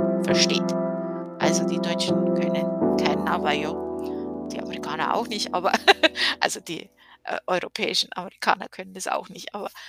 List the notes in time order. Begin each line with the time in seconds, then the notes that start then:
Already playing: F3 G3 C4 E4
0.29 F3 G3 C4 E4
1.41 F3 G3 C4 E4
2.07 F3 G3 C4 E4
2.81 E2 G3 A3 B3 D4 F#4